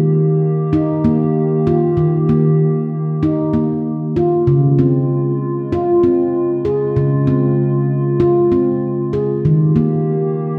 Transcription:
Already playing: D#3 A#3 G4
0.73 D#4
1.04 A#3
1.67 F4
1.97 D#3
2.29 A#3
3.23 D#4
3.53 A#3
4.16 F4
4.45 C#3 G#3 F4
4.79 C4
5.72 F4
6.03 C4
6.65 G#4
6.96 C#3
7.27 C4
8.20 F4
8.52 C4
9.13 G#4
9.43 D#3 A#3 G4
9.76 A#3

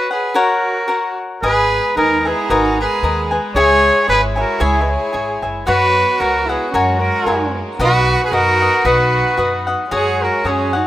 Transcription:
Already playing: F#4 B4 C#5
0.11 G#4 B4 C#5 F#5
0.34 F#4 A#4 C#5 F#5
0.88 F#4 A#4 C#5 F#5
1.41 G#1 G#3 B3 G#4 B4 D#5 G#5 A#5
1.97 D#2 D#4 A#4 B4 D#5 G#5
2.25 E4 G#4 B4 D#5 G#5
2.50 G#1 D#4 F#4 A#4 B4 D#5 G#5
2.81 G#4 B4
3.03 D#2 A#4 B4 D#5 G#5
3.31 B4 D#5 G#5
3.55 C#2 E4 G#4 C#5 E5 G#5
4.08 G#1 G#4 B4 C#5 E5 G#5
4.12 G#4
4.36 F#4 C#5 E5 G#5
4.40 A#4
4.60 C#2 E4 G#4 C#5 E5 G#5
4.81 B4 D#5
4.90 G#4 C#5
5.13 G#1 G#4 C#5 E5 G#5
5.42 F#1 C#5 E5 G#5
5.66 F#2 B3 F#4 B4 C#5 F#5
6.18 C#2 F#4 A#4 B4 C#5 F#5
6.46 E4 G#4 F#5
6.50 B4 C#5
6.71 F#2 G#3 C#4 F#4 A#4
6.75 C#5 F#5 G#5
7.00 F#4 A#4
7.26 F#2 A#4 C#5 F#5 G#5
7.78 B1 B3 D#4 F#4 B4 D#5 F#5
7.83 F#4 B4
8.24 G#4 B4
8.31 F#2 F#4 A#4 B4 D#5 F#5
8.61 B4 D#5 F#5
8.85 B1 F#4 B4 D#5 F#5
9.37 F#2 F#4 B4 D#5 F#5
9.67 B4 D#5 F#5
9.91 F#2 G#3 F#4 G#4 C#5 F#5
10.22 F#4 A#4
10.44 F#2 F#4 G#4 C#5 F#5
10.49 C#4
10.73 D#4 F#4 G#4 C#5 F#5

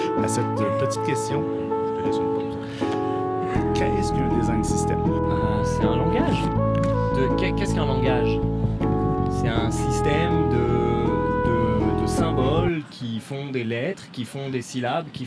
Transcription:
Already playing: D#4 E4 F#4 G#4 A4
0.17 A2 C#4 E4 A4
0.57 C#5
0.95 A4
1.30 C#4 E4 A4
1.71 A4
2.05 C#4 E4 A4
2.81 C#4 E4 F#4 G#4
3.55 E1 E3 D#4 E4 G#4
4.11 E1
4.31 D#4 E4 G#4
4.68 E1 G#4
5.05 D#4 E4 G#4 B4
5.42 E1
5.80 D#4 E4 A4 B4
6.18 A1 A2 C#4 E4 A4
6.55 A1 C#5
6.94 B4
7.11 A1
7.30 C#4 E4 A4
7.67 A1 A4
8.05 C#4 E4 A4
8.42 A1
8.80 G#1 C#4 E4 F#4 A4
9.18 F#1
9.55 E1 E3 D#4 E4 G#4
10.12 E1
10.31 D#4 E4 G#4
10.67 E1 G#4
11.05 D#4 E4 G#4 B4
11.44 E1
11.80 D#4 E4 F#4 G#4
12.17 A1 A2 A3 C#4 E4
12.55 A1 G#4

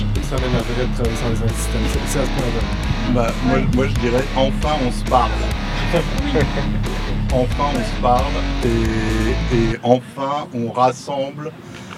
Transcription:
Already playing: C#1 C#2 G#2
0.15 C#1 C#2 G#2, kick, crash
0.38 E1 E2 B2 E3, kick
0.59 C#1 C#2 G#2 C#3, snare, crash
0.82 C#1 C#2 G#2
1.05 D1 D2 A2 D3, kick, crash
1.25 C#1 C#2 G#2
1.48 A1 A2 E3 A3, snare, crash
1.93 C#1 C#2 G#2 C#3, kick, crash
2.37 D1 D2 A2 D3, snare, crash
2.61 G#1 G#2 D#3 G#3, kick
2.73 floor tom
2.83 C#1 C#2 G#2 C#3, kick, crash
3.05 C#1 C#2 G#2
3.27 D1 D2 A2 D3, snare, crash
3.50 C#1 C#2 G#2
3.73 C#1 C#2 G#2, kick, crash
3.96 E1 E2 B2 E3, kick
4.17 C#1 C#2 G#2 C#3, snare, crash
4.39 C#1 C#2 G#2
4.61 D1 D2 A2 D3, kick, crash
4.83 C#1 C#2 G#2
5.06 A1 A2 E3 A3, snare, crash
5.50 C#1 C#2 G#2 C#3, kick, crash
5.95 D1 D2 A2 D3, snare, crash
6.16 G#1 G#2 D#3 G#3, kick
6.38 C#1 C#2 G#2 C#3, kick, crash
6.62 C#1 C#2 G#2
6.83 D1 D2 A2 D3, snare, crash
7.07 C#1 C#2 G#2
7.29 C#1 C#2 G#2, kick, crash
7.50 E1 E2 B2 E3, kick
7.72 C#1 C#2 G#2 C#3, snare, crash
7.96 C#1 C#2 G#2
8.15 F#1 F#2 C#3 F#3, kick, crash
8.62 G#1 G#2 D#3 G#3, snare, crash
8.83 C#1 C#2 G#2 C#3, kick
9.06 G#1 G#2 D#3 G#3, snare
9.19 snare
9.27 A1 A2 E3 A3
9.41 high tom
9.49 C#1 C#2 G#2 C#3, mid tom

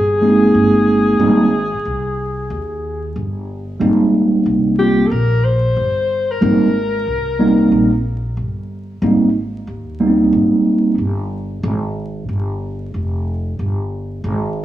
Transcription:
Already playing: G1 G#4
0.21 G#3 A#3 C4 D#4
0.55 G1
1.19 G#1 G3 A#3 C4 D#4
1.74 muted upright bass stroke
1.86 C2
2.50 D#2
3.16 G1
3.80 G#1 G3 A#3 C4 D#4
4.45 C2
4.78 G3 A#3 C4 F4 G4
5.07 A4 A#4
5.11 A#1
5.44 C5
5.76 G1
6.31 A#4
6.41 G#1 G3 A#3 C4 D#4
7.07 C2
7.39 G3 A#3 B3 D#4
7.46 C4
7.72 A#1
8.37 G1
9.02 G#1 G3 A#3 C4 D#4
9.67 D#2
10.00 G3 A#3 B3 D#4
10.07 C4
10.33 G#1
10.98 G1
11.63 G#1
12.29 G1
12.94 F1
13.59 G1
14.24 G#1

